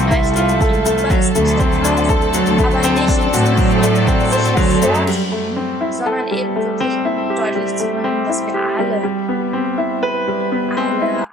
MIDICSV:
0, 0, Header, 1, 5, 480
1, 0, Start_track
1, 0, Key_signature, 0, "minor"
1, 0, Tempo, 495868
1, 1069, Time_signature, 4, 2, 24, 8
1, 10885, End_track
2, 0, Start_track
2, 0, Title_t, "String section"
2, 0, Program_c, 0, 48
2, 0, Note_on_c, 0, 53, 65
2, 0, Note_on_c, 0, 69, 76
2, 0, Note_on_c, 0, 76, 73
2, 1067, Note_off_c, 0, 53, 0
2, 1068, Note_on_c, 0, 54, 70
2, 2084, Note_off_c, 0, 76, 0
2, 2254, Note_on_c, 0, 74, 67
2, 4899, Note_on_c, 0, 55, 59
2, 4908, Note_off_c, 0, 54, 0
2, 5939, Note_off_c, 0, 74, 0
2, 6538, Note_on_c, 0, 76, 59
2, 9571, Note_on_c, 0, 71, 50
2, 9968, Note_off_c, 0, 69, 0
2, 10885, Note_off_c, 0, 55, 0
2, 10885, Note_off_c, 0, 71, 0
2, 10885, Note_off_c, 0, 76, 0
2, 10885, End_track
3, 0, Start_track
3, 0, Title_t, "Grand piano"
3, 0, Program_c, 1, 0
3, 0, Control_c, 1, 64, 127
3, 0, Note_on_c, 1, 57, 73
3, 0, Note_on_c, 1, 60, 70
3, 0, Note_on_c, 1, 64, 95
3, 0, Note_on_c, 1, 65, 73
3, 0, Note_on_c, 1, 69, 62
3, 0, Note_on_c, 1, 72, 85
3, 109, Note_off_c, 1, 64, 0
3, 109, Note_on_c, 1, 64, 88
3, 337, Note_off_c, 1, 64, 0
3, 347, Note_off_c, 1, 65, 0
3, 347, Note_on_c, 1, 65, 70
3, 576, Note_off_c, 1, 65, 0
3, 589, Note_off_c, 1, 69, 0
3, 589, Note_on_c, 1, 69, 72
3, 726, Note_off_c, 1, 69, 0
3, 829, Note_off_c, 1, 57, 0
3, 829, Note_on_c, 1, 57, 76
3, 1057, Note_off_c, 1, 57, 0
3, 1074, Note_on_c, 1, 54, 81
3, 1083, Note_off_c, 1, 60, 0
3, 1083, Control_c, 1, 64, 0
3, 1088, Note_off_c, 1, 72, 0
3, 1208, Note_off_c, 1, 54, 0
3, 1264, Control_c, 1, 64, 127
3, 1310, Note_on_c, 1, 57, 68
3, 1537, Note_off_c, 1, 57, 0
3, 1546, Note_on_c, 1, 60, 76
3, 1775, Note_off_c, 1, 60, 0
3, 1788, Note_on_c, 1, 62, 72
3, 2016, Note_off_c, 1, 62, 0
3, 2027, Note_on_c, 1, 69, 93
3, 2256, Note_off_c, 1, 69, 0
3, 2267, Note_on_c, 1, 54, 67
3, 2496, Note_off_c, 1, 54, 0
3, 2508, Note_on_c, 1, 57, 77
3, 2645, Note_off_c, 1, 57, 0
3, 2749, Note_on_c, 1, 60, 106
3, 2886, Note_off_c, 1, 60, 0
3, 2989, Note_on_c, 1, 62, 80
3, 3126, Note_off_c, 1, 62, 0
3, 3230, Note_on_c, 1, 66, 71
3, 3457, Note_off_c, 1, 66, 0
3, 3467, Note_on_c, 1, 54, 79
3, 3696, Note_off_c, 1, 54, 0
3, 3706, Note_on_c, 1, 57, 71
3, 3935, Note_off_c, 1, 57, 0
3, 3946, Note_on_c, 1, 60, 85
3, 4175, Note_off_c, 1, 60, 0
3, 4183, Note_on_c, 1, 72, 75
3, 4414, Note_off_c, 1, 72, 0
3, 4423, Note_on_c, 1, 54, 96
3, 4654, Note_off_c, 1, 54, 0
3, 4666, Note_on_c, 1, 57, 80
3, 4895, Note_off_c, 1, 57, 0
3, 4910, Note_on_c, 1, 55, 59
3, 4919, Control_c, 1, 64, 0
3, 5046, Note_off_c, 1, 55, 0
3, 5107, Control_c, 1, 64, 127
3, 5147, Note_on_c, 1, 57, 55
3, 5376, Note_off_c, 1, 57, 0
3, 5386, Note_on_c, 1, 60, 57
3, 5615, Note_off_c, 1, 60, 0
3, 5621, Note_on_c, 1, 64, 58
3, 5853, Note_off_c, 1, 64, 0
3, 5866, Note_on_c, 1, 69, 71
3, 6095, Note_off_c, 1, 69, 0
3, 6108, Note_on_c, 1, 55, 59
3, 6336, Note_off_c, 1, 55, 0
3, 6348, Note_on_c, 1, 57, 58
3, 6485, Note_off_c, 1, 57, 0
3, 6587, Note_on_c, 1, 60, 85
3, 6724, Note_off_c, 1, 60, 0
3, 6825, Note_on_c, 1, 64, 66
3, 6964, Note_off_c, 1, 64, 0
3, 7067, Note_on_c, 1, 67, 57
3, 7296, Note_off_c, 1, 67, 0
3, 7308, Note_on_c, 1, 55, 56
3, 7536, Note_off_c, 1, 55, 0
3, 7547, Note_on_c, 1, 57, 60
3, 7775, Note_off_c, 1, 57, 0
3, 7784, Note_on_c, 1, 60, 75
3, 8014, Note_off_c, 1, 60, 0
3, 8025, Note_on_c, 1, 64, 59
3, 8255, Note_off_c, 1, 64, 0
3, 8268, Note_on_c, 1, 67, 58
3, 8405, Note_off_c, 1, 67, 0
3, 8507, Note_on_c, 1, 55, 66
3, 8730, Note_off_c, 1, 55, 0
3, 8745, Note_on_c, 1, 55, 68
3, 8762, Control_c, 1, 64, 0
3, 8883, Note_off_c, 1, 55, 0
3, 8899, Control_c, 1, 64, 127
3, 8988, Note_on_c, 1, 59, 56
3, 9216, Note_off_c, 1, 59, 0
3, 9227, Note_on_c, 1, 60, 63
3, 9456, Note_off_c, 1, 60, 0
3, 9465, Note_on_c, 1, 64, 60
3, 9695, Note_off_c, 1, 64, 0
3, 9706, Note_on_c, 1, 71, 80
3, 9935, Note_off_c, 1, 71, 0
3, 9947, Note_on_c, 1, 55, 57
3, 10176, Note_off_c, 1, 55, 0
3, 10181, Note_on_c, 1, 59, 61
3, 10322, Note_off_c, 1, 59, 0
3, 10425, Note_on_c, 1, 60, 87
3, 10563, Note_off_c, 1, 60, 0
3, 10664, Note_on_c, 1, 64, 64
3, 10803, Note_off_c, 1, 64, 0
3, 10885, End_track
4, 0, Start_track
4, 0, Title_t, "Cello section"
4, 0, Program_c, 2, 48
4, 0, Note_on_c, 2, 36, 91
4, 1035, Note_off_c, 2, 36, 0
4, 1308, Note_on_c, 2, 38, 91
4, 2356, Note_off_c, 2, 38, 0
4, 2385, Note_on_c, 2, 38, 82
4, 2955, Note_off_c, 2, 38, 0
4, 3223, Note_on_c, 2, 45, 92
4, 4394, Note_off_c, 2, 45, 0
4, 4425, Note_on_c, 2, 38, 81
4, 4627, Note_off_c, 2, 38, 0
4, 4664, Note_on_c, 2, 42, 99
4, 4866, Note_off_c, 2, 42, 0
4, 10885, End_track
5, 0, Start_track
5, 0, Title_t, "Drums"
5, 108, Note_on_c, 9, 36, 91
5, 111, Note_on_c, 9, 82, 38
5, 205, Note_off_c, 9, 36, 0
5, 208, Note_off_c, 9, 82, 0
5, 230, Note_on_c, 9, 82, 19
5, 327, Note_off_c, 9, 82, 0
5, 350, Note_on_c, 9, 82, 59
5, 447, Note_off_c, 9, 82, 0
5, 472, Note_on_c, 9, 82, 28
5, 568, Note_off_c, 9, 82, 0
5, 588, Note_on_c, 9, 36, 97
5, 590, Note_on_c, 9, 82, 36
5, 685, Note_off_c, 9, 36, 0
5, 687, Note_off_c, 9, 82, 0
5, 710, Note_on_c, 9, 82, 18
5, 807, Note_off_c, 9, 82, 0
5, 829, Note_on_c, 9, 82, 64
5, 926, Note_off_c, 9, 82, 0
5, 950, Note_on_c, 9, 82, 29
5, 1047, Note_off_c, 9, 82, 0
5, 1067, Note_on_c, 9, 36, 98
5, 1069, Note_on_c, 9, 82, 36
5, 1163, Note_off_c, 9, 36, 0
5, 1165, Note_off_c, 9, 82, 0
5, 1191, Note_on_c, 9, 82, 18
5, 1287, Note_off_c, 9, 82, 0
5, 1311, Note_on_c, 9, 82, 68
5, 1407, Note_off_c, 9, 82, 0
5, 1430, Note_on_c, 9, 82, 27
5, 1527, Note_off_c, 9, 82, 0
5, 1546, Note_on_c, 9, 36, 89
5, 1549, Note_on_c, 9, 82, 37
5, 1643, Note_off_c, 9, 36, 0
5, 1646, Note_off_c, 9, 82, 0
5, 1669, Note_on_c, 9, 82, 18
5, 1766, Note_off_c, 9, 82, 0
5, 1788, Note_on_c, 9, 82, 68
5, 1885, Note_off_c, 9, 82, 0
5, 1908, Note_on_c, 9, 82, 26
5, 2005, Note_off_c, 9, 82, 0
5, 2025, Note_on_c, 9, 36, 86
5, 2025, Note_on_c, 9, 82, 36
5, 2122, Note_off_c, 9, 36, 0
5, 2122, Note_off_c, 9, 82, 0
5, 2144, Note_on_c, 9, 82, 19
5, 2241, Note_off_c, 9, 82, 0
5, 2261, Note_on_c, 9, 82, 63
5, 2358, Note_off_c, 9, 82, 0
5, 2384, Note_on_c, 9, 82, 27
5, 2481, Note_off_c, 9, 82, 0
5, 2505, Note_on_c, 9, 36, 92
5, 2505, Note_on_c, 9, 82, 36
5, 2601, Note_off_c, 9, 36, 0
5, 2601, Note_off_c, 9, 82, 0
5, 2622, Note_on_c, 9, 82, 17
5, 2719, Note_off_c, 9, 82, 0
5, 2743, Note_on_c, 9, 82, 69
5, 2839, Note_off_c, 9, 82, 0
5, 2867, Note_on_c, 9, 82, 27
5, 2964, Note_off_c, 9, 82, 0
5, 2985, Note_on_c, 9, 36, 94
5, 2987, Note_on_c, 9, 82, 37
5, 3082, Note_off_c, 9, 36, 0
5, 3084, Note_off_c, 9, 82, 0
5, 3107, Note_on_c, 9, 82, 18
5, 3204, Note_off_c, 9, 82, 0
5, 3228, Note_on_c, 9, 82, 69
5, 3324, Note_off_c, 9, 82, 0
5, 3345, Note_on_c, 9, 82, 30
5, 3441, Note_off_c, 9, 82, 0
5, 3463, Note_on_c, 9, 82, 38
5, 3466, Note_on_c, 9, 36, 98
5, 3560, Note_off_c, 9, 82, 0
5, 3563, Note_off_c, 9, 36, 0
5, 3586, Note_on_c, 9, 82, 18
5, 3683, Note_off_c, 9, 82, 0
5, 3708, Note_on_c, 9, 82, 67
5, 3805, Note_off_c, 9, 82, 0
5, 3828, Note_on_c, 9, 82, 26
5, 3924, Note_off_c, 9, 82, 0
5, 3946, Note_on_c, 9, 36, 84
5, 3947, Note_on_c, 9, 82, 37
5, 4043, Note_off_c, 9, 36, 0
5, 4043, Note_off_c, 9, 82, 0
5, 4066, Note_on_c, 9, 82, 18
5, 4163, Note_off_c, 9, 82, 0
5, 4185, Note_on_c, 9, 82, 63
5, 4282, Note_off_c, 9, 82, 0
5, 4307, Note_on_c, 9, 82, 28
5, 4404, Note_off_c, 9, 82, 0
5, 4427, Note_on_c, 9, 36, 95
5, 4427, Note_on_c, 9, 82, 40
5, 4524, Note_off_c, 9, 36, 0
5, 4524, Note_off_c, 9, 82, 0
5, 4550, Note_on_c, 9, 82, 19
5, 4646, Note_off_c, 9, 82, 0
5, 4669, Note_on_c, 9, 82, 69
5, 4765, Note_off_c, 9, 82, 0
5, 4790, Note_on_c, 9, 82, 28
5, 4887, Note_off_c, 9, 82, 0
5, 4912, Note_on_c, 9, 49, 63
5, 5009, Note_off_c, 9, 49, 0
5, 10885, End_track
0, 0, End_of_file